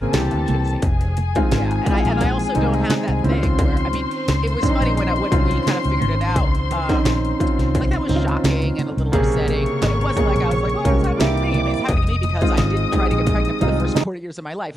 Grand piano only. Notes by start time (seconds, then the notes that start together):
Already playing: C3 C#3 A#3 C4 G#4 A#4
0.13 E3 A#3 C4 G4
1.35 D#3 G#3 C4 F4
1.86 D#3 G#3 C4 E4
1.94 F4
2.55 D#3 G3 C4 D#4
2.62 G#3
3.24 D#3 C4 C#4 E4
3.31 F4
4.62 D#3 C4 C#4 D4
4.70 D#4
5.31 D#3 C4 C#4 F4
6.89 D#3 C4 C#4 D#4
7.39 D#3 C4 C#4 F4
8.08 D#3 C4 C#4 D#4
8.16 F4
9.12 C3 C#3 A#3 G#4
10.16 C3 C#3 A#3 G#4
10.84 G#3 A#3 C#4 A#4
11.19 E3 A#3 C4 G4
12.41 D#3 G#3 C4 F4
12.92 D#3 G#3 C4 G4
13.00 G#4
13.61 D#3 G3 C4 F4
13.68 G#3